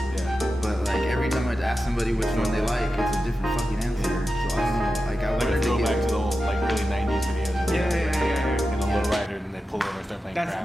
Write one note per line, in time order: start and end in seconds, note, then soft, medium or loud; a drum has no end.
0.00 1.83 C2 medium
0.00 9.26 F4 medium
0.00 1.85 A#4 medium
0.00 1.85 D#5 medium
0.00 1.85 G5 medium
0.18 closed hi-hat soft
0.25 0.35 G5 medium
0.40 0.53 A#3 medium
0.40 0.53 C4 medium
0.40 0.53 D#4 medium
0.40 0.53 G4 medium
0.40 0.53 A4 medium
0.40 0.45 G5 medium
0.40 closed hi-hat medium
0.63 closed hi-hat soft
0.86 0.92 A#5 medium
0.86 closed hi-hat medium
0.93 1.11 A#3 medium
0.93 1.11 C4 medium
0.93 1.11 D#4 medium
0.93 1.11 G4 medium
0.93 1.11 A#4 medium
0.93 1.03 A#5 medium
1.08 1.14 A#5 medium
1.16 1.29 A#3 medium
1.16 1.29 C4 medium
1.16 1.29 D#4 medium
1.16 1.29 G4 medium
1.16 1.29 A#4 medium
1.31 1.38 A#3 medium
1.31 1.38 C4 medium
1.31 1.38 D#4 medium
1.31 1.38 G4 medium
1.31 1.38 A#4 medium
1.31 closed hi-hat medium
1.62 1.71 G5 medium
1.76 1.82 G5 medium
1.76 closed hi-hat medium
1.85 5.47 F1 medium
2.00 closed hi-hat soft
2.16 9.26 A#4 medium
2.22 2.96 D#4 medium
2.22 2.96 F4 medium
2.22 2.96 G#4 medium
2.22 2.96 C5 medium
2.22 2.96 D#5 medium
2.22 closed hi-hat medium
2.27 9.26 D#5 medium
2.45 closed hi-hat soft
2.57 9.26 G5 medium
2.68 closed hi-hat medium
2.75 2.85 F5 medium
2.90 2.95 F5 medium
2.98 3.11 D#4 medium
2.98 3.11 F4 medium
2.98 3.11 G#4 medium
2.98 3.11 C5 medium
2.98 3.11 D#5 medium
2.98 3.08 G#5 medium
3.13 3.18 G#5 medium
3.13 closed hi-hat medium
3.43 3.56 D#4 medium
3.43 3.56 F4 medium
3.43 3.56 G#4 medium
3.43 3.56 C5 medium
3.43 3.56 D#5 medium
3.43 3.53 A#5 medium
3.58 3.64 A#5 medium
3.58 closed hi-hat medium
3.81 closed hi-hat soft
4.04 4.17 D#4 medium
4.04 4.17 F4 medium
4.04 4.17 G#4 medium
4.04 4.17 C5 medium
4.04 4.17 D#5 medium
4.04 closed hi-hat medium
4.27 4.32 A#5 medium
4.27 closed hi-hat soft
4.34 4.44 A#5 medium
4.50 closed hi-hat medium
4.57 4.75 D#4 medium
4.57 4.75 F4 medium
4.57 4.75 G#4 medium
4.57 4.75 C5 medium
4.57 4.75 D#5 medium
4.57 4.67 G#5 medium
4.72 4.77 G#5 medium
4.80 4.98 D#4 medium
4.80 4.98 F4 medium
4.80 4.98 G#4 medium
4.80 4.98 C5 medium
4.80 4.98 D#5 medium
4.80 4.90 G#5 medium
4.95 5.00 G#5 medium
4.95 closed hi-hat medium
5.18 5.23 D#5 medium
5.25 5.35 D#5 medium
5.40 5.82 A#3 medium
5.40 5.82 C4 medium
5.40 5.82 D#4 medium
5.40 5.82 G4 medium
5.40 5.82 A#4 medium
5.40 closed hi-hat medium
5.48 9.10 C2 medium
5.63 closed hi-hat soft
5.86 6.60 A#3 medium
5.86 6.60 C4 medium
5.86 6.60 D#4 medium
5.86 6.60 G4 medium
5.86 6.60 A#4 medium
5.86 closed hi-hat medium
6.09 closed hi-hat medium
6.31 closed hi-hat medium
6.39 6.49 F5 medium
6.54 6.59 F5 medium
6.62 6.74 A#3 medium
6.62 6.74 C4 medium
6.62 6.74 D#4 medium
6.62 6.74 G4 medium
6.62 6.74 A#4 medium
6.62 6.71 G5 medium
6.77 6.82 G5 medium
6.77 closed hi-hat medium
7.07 7.20 A#3 medium
7.07 7.20 C4 medium
7.07 7.20 D#4 medium
7.07 7.20 G4 medium
7.07 7.20 A#4 medium
7.07 7.17 A#5 medium
7.22 7.27 A#5 medium
7.22 closed hi-hat medium
7.45 closed hi-hat soft
7.53 7.62 G5 medium
7.68 7.81 A#3 medium
7.68 7.81 C4 medium
7.68 7.81 D#4 medium
7.68 7.81 G4 medium
7.68 7.81 A4 medium
7.68 7.73 G5 medium
7.68 closed hi-hat medium
7.91 closed hi-hat soft
8.13 8.20 A#5 medium
8.13 closed hi-hat medium
8.21 8.39 A#3 medium
8.21 8.39 C4 medium
8.21 8.39 D#4 medium
8.21 8.39 G4 medium
8.21 8.39 A#4 medium
8.21 8.31 A#5 medium
8.21 swell medium
8.36 8.41 A#5 medium
8.36 closed hi-hat soft
8.44 8.56 A#3 medium
8.44 8.56 C4 medium
8.44 8.56 D#4 medium
8.44 8.56 G4 medium
8.44 8.56 A#4 medium
8.59 8.65 A#3 medium
8.59 8.65 C4 medium
8.59 8.65 D#4 medium
8.59 8.65 G4 medium
8.59 8.65 A#4 medium
8.59 closed hi-hat medium
8.82 closed hi-hat soft
8.89 8.99 G5 medium
9.04 9.09 G5 medium
9.04 closed hi-hat medium
9.12 kick loud
9.12 snare soft